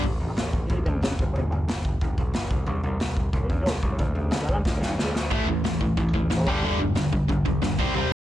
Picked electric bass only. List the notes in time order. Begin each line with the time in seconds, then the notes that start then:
0.04 A1
0.20 A1
0.37 A1
0.70 A1
0.86 D2
1.01 F#1
1.19 G1
1.34 G1
1.51 G1
1.68 G1
2.01 G1
2.18 B1
2.34 G1
2.51 C2
2.67 C2
2.83 C2
3.00 C2
3.33 C2
3.50 E2
3.66 C2
3.83 C2
3.99 D2
4.15 D2
4.32 D2
4.65 D2
4.81 G2
4.98 D2
5.14 D2
5.31 A1
5.47 A1
5.64 A1
5.97 A1
6.13 D2
6.30 A1
6.47 G1
6.63 G1
6.79 G1
6.96 G1
7.29 G1
7.46 B1
7.62 G1
7.78 C2
7.95 C2